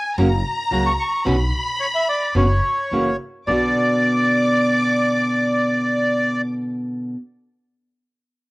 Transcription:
0.00 0.14 G#5 loud
0.00 0.16 G#5 medium
0.17 0.41 F#1 loud
0.17 0.27 C#3 medium
0.17 0.27 F#3 loud
0.17 0.27 A#3 medium
0.17 0.27 C#4 loud
0.17 0.27 F#4 loud
0.17 1.22 A#5 loud
0.71 0.95 C#2 medium
0.71 0.88 C#3 medium
0.71 0.88 F#3 medium
0.71 0.89 A#3 medium
0.71 0.89 C#4 medium
0.71 0.89 F#4 medium
0.71 0.85 A#5 loud
0.86 0.92 C#6 loud
0.99 1.25 C#6 loud
1.25 1.49 B1 loud
1.25 1.34 B2 medium
1.25 1.35 D3 medium
1.25 1.35 B3 loud
1.25 1.35 C#4 loud
1.25 1.35 F#4 loud
1.25 2.91 B5 loud
1.80 1.87 C#5 loud
1.95 2.08 E5 loud
2.09 2.34 D5 loud
2.35 2.59 F#1 loud
2.35 2.44 B2 medium
2.35 2.45 D3 medium
2.35 2.45 B3 medium
2.35 2.45 C#4 medium
2.35 2.45 F#4 medium
2.35 3.17 C#5 medium
2.91 3.15 F#1 medium
2.91 3.09 C#3 medium
2.91 3.10 E3 medium
2.91 3.10 A#3 medium
2.91 3.10 C#4 medium
2.91 3.10 F#4 medium
3.47 3.71 B1 medium
3.47 7.15 B2 loud
3.47 7.16 D3 medium
3.47 7.16 B3 medium
3.47 7.17 F#4 medium
3.47 6.41 D5 loud
3.47 6.41 D6 medium

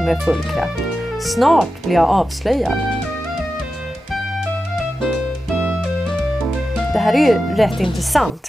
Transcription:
0.00 0.51 D#2 medium
0.00 0.18 F5 loud
0.19 0.40 D5 medium
0.19 hi-hat pedal medium
0.19 ride medium
0.32 snare soft
0.41 0.55 D#5 medium
0.41 snare soft
0.41 ride medium
0.53 1.22 A#1 medium
0.53 0.76 D5 medium
0.76 0.89 A#3 medium
0.76 0.89 D4 soft
0.76 0.89 F4 soft
0.76 0.90 G4 medium
0.76 1.09 A#4 medium
0.76 kick medium
0.76 ride medium
0.91 hi-hat pedal medium
1.11 1.25 A4 medium
1.25 1.79 F#1 medium
1.25 1.58 A#4 medium
1.25 ride medium
1.47 1.59 A#3 medium
1.47 1.60 C#4 soft
1.47 1.60 E4 medium
1.47 1.60 G#4 medium
1.61 hi-hat pedal soft
1.61 ride medium
1.83 1.95 A#3 medium
1.83 1.95 C#4 medium
1.83 1.95 E4 soft
1.83 1.95 G#4 medium
1.83 muted upright bass stroke soft
1.83 ride medium
1.96 2.63 C#2 medium
2.18 kick medium
2.31 hi-hat pedal soft
2.31 ride medium
2.53 ride soft
2.65 2.99 G#1 medium
2.65 3.65 A#3 medium
2.65 3.65 C4 soft
2.65 3.65 D#4 soft
2.65 3.65 G4 medium
2.65 3.00 G5 loud
2.65 ride medium
2.77 snare soft
2.90 snare soft
3.02 3.35 D#2 medium
3.02 3.25 D#5 medium
3.02 hi-hat pedal soft
3.02 ride medium
3.24 3.38 F5 medium
3.24 ride soft
3.37 3.91 D#2 medium
3.37 3.60 D#5 medium
3.37 ride medium
3.59 3.96 C5 medium
3.59 kick medium
3.59 ride medium
3.72 hi-hat pedal soft
3.95 muted upright bass stroke soft
3.95 ride soft
4.07 4.75 G2 medium
4.07 4.42 G5 medium
4.07 ride medium
4.43 4.65 E5 medium
4.43 hi-hat pedal soft
4.43 ride medium
4.65 4.79 F5 medium
4.65 ride soft
4.78 5.45 C2 medium
4.78 4.90 E5 medium
4.78 ride medium
5.00 5.12 A#3 medium
5.00 5.12 D4 medium
5.00 5.12 E4 medium
5.00 5.12 G4 medium
5.00 5.33 C5 medium
5.00 snare soft
5.13 hi-hat pedal medium
5.13 ride medium
5.35 ride soft
5.48 6.15 F2 medium
5.48 5.68 A3 soft
5.48 5.68 C4 soft
5.48 5.69 E4 soft
5.48 5.69 G4 medium
5.48 5.81 E5 medium
5.48 ride medium
5.83 6.06 C5 medium
5.83 hi-hat pedal medium
5.83 ride medium
6.06 6.41 D5 medium
6.06 snare soft
6.06 ride soft
6.18 6.85 C2 medium
6.18 ride medium
6.40 6.52 A3 medium
6.40 6.52 C4 medium
6.40 6.52 E4 medium
6.40 6.52 A4 medium
6.40 ride soft
6.53 6.75 C5 medium
6.53 hi-hat pedal soft
6.53 ride medium
6.76 7.91 F5 medium
6.76 snare medium
6.76 ride medium
6.89 7.56 F2 medium
7.24 7.44 A3 medium
7.24 7.44 C4 soft
7.24 7.45 E4 soft
7.24 7.44 G4 medium
7.24 hi-hat pedal medium
7.36 high tom soft
7.47 high tom medium
7.59 8.13 C2 medium
7.59 high tom medium
7.71 snare medium
7.83 snare medium
7.94 snare medium
7.94 hi-hat pedal medium
8.16 muted upright bass stroke soft
8.16 kick medium
8.16 crash medium

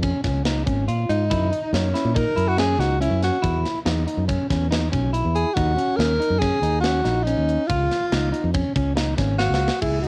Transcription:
0.00 0.11 F2 medium
0.00 0.20 C#4 medium
0.00 kick medium
0.00 closed hi-hat medium
0.24 0.63 C#2 medium
0.24 0.42 C#4 medium
0.24 kick medium
0.24 snare soft
0.24 closed hi-hat medium
0.45 0.64 D#4 medium
0.45 snare loud
0.45 closed hi-hat medium
0.66 0.86 G#1 medium
0.66 0.84 C#4 medium
0.66 kick medium
0.66 closed hi-hat medium
0.88 1.07 A#2 medium
0.88 1.24 F4 medium
0.88 closed hi-hat medium
1.09 1.28 G#2 medium
1.09 1.69 D#4 medium
1.09 closed hi-hat medium
1.30 1.50 F#2 medium
1.30 1.48 E4 medium
1.30 kick loud
1.30 closed hi-hat medium
1.52 1.87 D#4 medium
1.52 closed hi-hat medium
1.73 1.92 F#2 medium
1.73 2.18 C#4 medium
1.73 snare medium
1.73 closed hi-hat medium
1.94 2.12 E4 medium
1.94 snare soft
1.94 closed hi-hat medium
2.05 2.24 A#2 medium
2.14 2.33 D#4 medium
2.14 2.50 A#4 loud
2.14 kick loud
2.14 closed hi-hat medium
2.36 2.75 F#2 medium
2.36 2.54 E4 medium
2.36 closed hi-hat medium
2.48 2.58 F#4 medium
2.57 2.75 C#4 medium
2.57 2.81 G#4 loud
2.57 snare loud
2.57 closed hi-hat medium
2.78 3.08 C#2 medium
2.78 2.97 D#4 medium
2.78 3.00 F#4 medium
2.78 snare soft
2.78 closed hi-hat medium
3.01 3.36 C#4 medium
3.01 3.21 E4 medium
3.01 closed hi-hat medium
3.10 3.30 F#2 medium
3.22 3.62 F#4 medium
3.22 snare soft
3.22 closed hi-hat medium
3.42 3.63 E2 medium
3.42 3.78 E4 medium
3.42 kick loud
3.42 closed hi-hat medium
3.65 snare soft
3.65 closed hi-hat soft
3.85 4.05 E2 medium
3.85 4.03 D#4 medium
3.85 snare loud
3.85 closed hi-hat medium
4.07 4.25 D#4 medium
4.07 closed hi-hat medium
4.17 4.37 F#2 medium
4.28 4.46 C#4 medium
4.28 kick loud
4.28 closed hi-hat medium
4.50 4.88 E2 medium
4.50 4.68 C#4 medium
4.50 kick medium
4.50 snare soft
4.50 closed hi-hat medium
4.71 4.89 D#4 medium
4.71 snare loud
4.71 closed hi-hat medium
4.92 5.21 B1 medium
4.92 5.10 C#4 medium
4.92 kick medium
4.92 closed hi-hat medium
5.13 5.49 E4 medium
5.13 closed hi-hat medium
5.25 5.44 E2 medium
5.35 5.56 G#4 medium
5.35 closed hi-hat medium
5.54 5.76 D#2 loud
5.54 5.74 D#4 medium
5.54 5.98 F#4 loud
5.54 kick loud
5.54 closed hi-hat medium
5.77 6.13 C#4 medium
5.77 closed hi-hat medium
5.96 6.18 D#2 medium
5.96 6.41 A#4 medium
5.96 snare medium
5.96 closed hi-hat medium
6.20 6.38 D#4 medium
6.20 closed hi-hat medium
6.30 6.49 F#2 medium
6.39 6.59 C#4 medium
6.39 6.80 G#4 loud
6.39 kick loud
6.39 snare soft
6.39 closed hi-hat medium
6.62 7.01 D#2 medium
6.62 6.81 D#4 medium
6.62 closed hi-hat medium
6.81 7.02 C#4 medium
6.81 7.25 F#4 medium
6.81 snare loud
6.81 closed hi-hat medium
7.05 7.34 A#1 medium
7.05 7.23 D#4 medium
7.05 snare soft
7.05 closed hi-hat medium
7.23 7.62 C#4 medium
7.23 7.68 D#4 medium
7.27 closed hi-hat medium
7.37 7.56 D#2 medium
7.49 closed hi-hat soft
7.67 7.88 C#2 medium
7.67 8.53 F4 medium
7.67 8.05 F4 medium
7.67 kick loud
7.67 closed hi-hat medium
7.91 snare soft
7.91 closed hi-hat medium
8.12 8.31 C#2 medium
8.12 8.30 D#4 medium
8.12 snare medium
8.12 closed hi-hat medium
8.32 8.50 D#4 medium
8.32 closed hi-hat medium
8.44 8.63 F2 medium
8.54 8.72 C#4 medium
8.54 kick loud
8.54 closed hi-hat medium
8.75 9.14 C#2 medium
8.75 8.93 C#4 medium
8.75 kick medium
8.75 closed hi-hat medium
8.96 9.14 D#4 medium
8.96 snare loud
8.96 closed hi-hat medium
9.18 9.47 G#1 medium
9.18 9.36 C#4 medium
9.18 kick medium
9.18 snare soft
9.18 closed hi-hat medium
9.39 9.78 F#4 medium
9.39 9.75 F5 medium
9.39 snare medium
9.50 9.69 C#2 medium
9.50 snare medium
9.68 snare medium
9.82 10.07 C#2 medium
9.82 10.05 E4 medium
9.82 9.99 G#4 medium
9.82 kick loud
9.82 crash medium
10.02 10.07 D#4 medium
10.02 10.07 F#4 medium
10.02 closed hi-hat soft

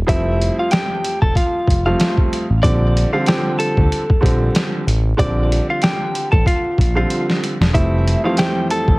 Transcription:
0.07 0.49 F1 loud
0.07 1.69 F2 medium
0.07 1.70 F3 medium
0.07 1.70 G3 medium
0.07 1.70 A3 medium
0.07 1.70 C4 loud
0.07 0.56 E4 medium
0.07 0.56 E5 loud
0.07 kick loud
0.07 closed hi-hat medium
0.41 closed hi-hat medium
0.59 0.72 F4 medium
0.59 0.71 F5 medium
0.71 1.19 G4 medium
0.71 1.19 G5 loud
0.71 snare loud
0.71 closed hi-hat medium
1.04 closed hi-hat medium
1.22 1.33 E1 medium
1.22 1.35 A4 medium
1.22 1.34 A5 medium
1.22 kick medium
1.35 1.83 F4 medium
1.35 1.83 F5 medium
1.35 kick medium
1.35 closed hi-hat medium
1.68 1.94 F1 loud
1.68 kick medium
1.68 closed hi-hat medium
1.86 2.44 F2 medium
1.86 2.44 F3 medium
1.86 2.44 G3 medium
1.86 2.44 A3 medium
1.86 2.45 C4 loud
1.86 2.15 F4 medium
1.86 2.15 F5 medium
2.00 snare loud
2.00 snare medium
2.00 closed hi-hat medium
2.18 kick medium
2.33 closed hi-hat medium
2.50 2.61 A1 medium
2.63 3.05 A#1 loud
2.63 3.09 D3 loud
2.63 3.09 F3 medium
2.63 3.10 G3 medium
2.63 3.10 C4 loud
2.63 3.10 D5 loud
2.63 3.11 D6 medium
2.63 kick loud
2.63 closed hi-hat medium
2.97 closed hi-hat medium
3.13 3.26 D3 medium
3.13 3.27 F3 medium
3.13 3.27 G3 medium
3.13 3.28 C4 loud
3.13 3.26 F4 medium
3.13 3.26 F5 medium
3.26 4.02 D3 loud
3.26 4.03 F3 medium
3.26 4.03 G3 medium
3.26 4.03 C4 loud
3.26 3.57 G4 medium
3.26 3.56 G5 medium
3.26 snare loud
3.26 closed hi-hat medium
3.59 4.69 A4 medium
3.59 4.69 A5 medium
3.59 closed hi-hat medium
3.77 3.89 D2 medium
3.77 kick loud
3.92 closed hi-hat medium
4.10 kick loud
4.21 4.49 A#1 loud
4.21 4.81 D3 medium
4.21 4.82 F3 medium
4.21 4.82 G3 medium
4.21 4.82 C4 loud
4.21 kick medium
4.26 closed hi-hat medium
4.55 snare loud
4.55 snare medium
4.55 closed hi-hat medium
4.87 5.13 A1 medium
4.87 closed hi-hat medium
5.17 5.60 A#1 loud
5.17 6.80 D3 medium
5.17 6.80 F3 medium
5.17 6.80 G3 medium
5.17 6.80 C4 loud
5.17 5.66 D5 loud
5.17 5.67 D6 medium
5.17 kick loud
5.17 closed hi-hat medium
5.52 closed hi-hat medium
5.70 5.82 F4 medium
5.70 5.82 F5 medium
5.82 6.30 G4 medium
5.82 6.30 G5 loud
5.82 snare loud
5.82 closed hi-hat medium
6.15 closed hi-hat medium
6.32 6.44 A1 loud
6.32 6.45 A4 medium
6.32 6.45 A5 medium
6.32 kick loud
6.46 6.94 F4 medium
6.46 6.94 F5 medium
6.46 kick medium
6.46 closed hi-hat medium
6.78 7.05 A#1 loud
6.78 kick medium
6.78 closed hi-hat medium
6.95 7.54 D3 medium
6.95 7.54 F3 medium
6.95 7.54 G3 medium
6.95 7.55 C4 loud
6.95 7.26 F4 medium
6.95 7.25 F5 medium
7.10 closed hi-hat medium
7.30 snare medium
7.44 closed hi-hat medium
7.61 7.72 E1 medium
7.61 snare loud
7.73 8.15 F1 loud
7.73 8.19 F2 medium
7.73 8.20 E3 medium
7.73 8.20 G3 medium
7.73 8.20 A3 medium
7.73 8.20 C4 loud
7.73 8.22 E4 medium
7.73 8.21 E5 loud
7.73 kick loud
7.73 closed hi-hat medium
8.08 closed hi-hat medium
8.24 8.36 F2 loud
8.24 8.37 E3 medium
8.24 8.37 G3 medium
8.24 8.37 A3 medium
8.24 8.38 C4 loud
8.24 8.38 F4 medium
8.24 8.37 F5 medium
8.37 8.98 F2 medium
8.37 8.98 E3 medium
8.37 8.98 G3 medium
8.37 8.98 A3 medium
8.37 8.98 C4 loud
8.37 8.67 G4 medium
8.37 8.67 G5 medium
8.37 snare loud
8.37 closed hi-hat medium
8.71 8.98 A4 medium
8.71 8.98 A5 medium
8.71 closed hi-hat medium
8.88 8.98 A1 medium
8.88 kick loud

